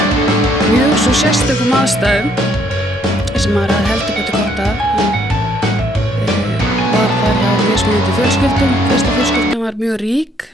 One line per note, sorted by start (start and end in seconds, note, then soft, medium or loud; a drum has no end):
0.00 0.11 D2 loud
0.00 0.11 D3 medium
0.00 0.11 A3 medium
0.00 0.12 D4 medium
0.00 0.12 D4 loud
0.00 0.13 F#4 medium
0.00 0.13 D5 loud
0.11 0.27 D2 medium
0.11 0.28 D3 loud
0.11 0.28 A3 loud
0.11 0.26 D4 loud
0.11 0.91 F#4 loud
0.11 kick loud
0.11 ride medium
0.17 1.24 A4 medium
0.28 0.43 A2 medium
0.28 0.42 D3 medium
0.28 0.43 A3 loud
0.28 0.43 D4 medium
0.28 snare loud
0.43 0.74 D2 loud
0.43 0.60 D3 medium
0.43 0.59 A3 loud
0.43 0.59 D4 loud
0.43 kick loud
0.43 ride medium
0.60 0.75 D3 medium
0.60 0.75 A3 loud
0.60 0.76 D4 loud
0.60 snare loud
0.68 kick medium
0.76 0.91 D2 loud
0.76 0.93 D3 medium
0.76 0.91 A3 loud
0.76 0.90 D4 loud
0.76 kick loud
0.76 ride medium
0.92 1.07 D2 medium
0.92 1.08 D3 medium
0.92 1.09 A3 medium
0.92 1.09 D4 loud
0.92 1.08 F#4 medium
0.92 snare loud
1.08 1.24 D2 medium
1.08 1.25 D3 medium
1.08 1.24 A3 medium
1.08 1.24 D4 loud
1.08 1.41 F#4 medium
1.08 kick loud
1.08 snare medium
1.24 1.40 A#1 loud
1.24 1.41 D3 medium
1.24 1.41 A3 medium
1.24 1.41 D4 loud
1.24 snare medium
1.39 1.63 B1 medium
1.39 1.75 B4 medium
1.39 kick loud
1.39 crash loud
1.39 crash medium
1.72 1.86 B1 medium
1.72 2.07 E5 medium
1.72 snare loud
1.72 crash medium
1.89 2.01 B1 medium
2.04 2.17 B1 medium
2.04 2.40 F#5 medium
2.04 kick loud
2.04 crash medium
2.23 2.34 B1 medium
2.37 2.55 B1 medium
2.37 2.69 C#5 medium
2.37 snare loud
2.37 crash medium
2.54 2.65 F#1 medium
2.54 kick loud
2.70 2.93 F#1 medium
2.70 3.34 C#5 medium
2.70 crash medium
3.03 3.26 F#1 medium
3.03 snare loud
3.03 crash medium
3.20 kick medium
3.35 3.48 F#2 medium
3.35 3.66 C#5 medium
3.35 kick loud
3.35 crash medium
3.52 3.63 F#1 medium
3.68 3.80 E1 medium
3.68 3.84 C#5 medium
3.68 snare loud
3.68 crash medium
3.85 3.97 D2 loud
3.85 4.02 D5 medium
3.85 kick loud
3.85 crash loud
3.99 4.23 D2 loud
3.99 4.16 E5 medium
3.99 crash medium
4.16 4.32 F#5 medium
4.33 4.44 D2 medium
4.33 4.47 E5 medium
4.33 snare loud
4.33 crash medium
4.47 4.61 D2 medium
4.47 4.82 F#5 loud
4.65 4.77 D2 medium
4.65 kick loud
4.65 crash medium
4.80 4.94 D2 medium
4.80 5.11 G#5 loud
4.98 5.10 D2 medium
4.98 snare loud
4.98 crash medium
5.13 5.26 G#1 medium
5.13 5.31 F#5 medium
5.30 5.53 A1 medium
5.30 5.65 A5 medium
5.30 kick loud
5.30 crash medium
5.62 5.86 A1 medium
5.62 5.79 F#5 loud
5.62 snare loud
5.62 crash medium
5.79 5.96 E5 medium
5.79 kick medium
5.95 6.07 A2 medium
5.95 6.28 C#5 loud
5.95 kick loud
5.95 crash medium
6.11 6.23 A1 medium
6.27 6.40 F#1 medium
6.27 6.44 D5 medium
6.27 snare loud
6.27 crash medium
6.44 6.60 A1 medium
6.44 6.60 E5 medium
6.59 6.83 B1 medium
6.59 7.41 B2 medium
6.59 7.43 F#3 medium
6.59 7.40 B3 medium
6.59 7.75 D4 loud
6.59 6.78 F#5 medium
6.59 kick loud
6.59 crash medium
6.78 6.94 G#5 medium
6.93 7.05 B1 medium
6.93 7.11 F#5 medium
6.93 snare loud
6.93 crash medium
7.07 7.20 B1 medium
7.07 7.59 F#3 medium
7.07 7.56 B3 loud
7.07 7.41 A5 loud
7.11 7.56 B2 medium
7.25 7.37 B1 medium
7.25 kick loud
7.25 crash medium
7.41 7.53 B1 medium
7.41 7.57 B2 medium
7.41 7.60 F#3 medium
7.41 7.58 B3 medium
7.41 7.76 B5 loud
7.57 7.69 B1 medium
7.57 7.74 B2 medium
7.57 7.77 F#3 medium
7.57 snare loud
7.57 crash medium
7.61 7.75 B3 medium
7.74 7.86 F#1 medium
7.74 8.54 F#2 medium
7.74 8.56 C#3 medium
7.74 8.56 F#3 loud
7.74 9.05 A3 loud
7.74 9.05 C#4 loud
7.74 7.91 A5 loud
7.74 kick loud
7.91 8.14 F#1 medium
7.91 8.24 B5 loud
7.91 crash medium
8.23 8.46 F#1 medium
8.23 8.71 F#2 medium
8.23 8.72 C#3 medium
8.23 8.71 F#3 loud
8.23 8.42 A5 loud
8.23 snare loud
8.23 crash medium
8.40 8.57 G#5 loud
8.40 kick medium
8.55 8.71 F#2 medium
8.55 8.68 F#2 loud
8.55 8.72 C#3 medium
8.55 8.70 F#3 medium
8.55 8.87 F#5 loud
8.55 kick loud
8.55 crash medium
8.72 8.84 F#1 medium
8.72 9.05 F#2 medium
8.72 9.04 C#3 medium
8.72 9.04 F#3 medium
8.88 9.00 C#2 medium
8.88 9.04 C#5 medium
8.88 snare loud
8.88 crash medium
9.04 9.17 D2 medium
9.04 9.53 D3 loud
9.04 9.53 F#3 medium
9.04 9.53 A3 loud
9.04 9.20 D5 medium
9.04 kick loud
9.04 crash medium
9.08 9.53 D4 medium
9.20 9.43 D2 medium
9.20 9.37 E5 medium
9.20 crash medium
9.34 9.53 F#5 medium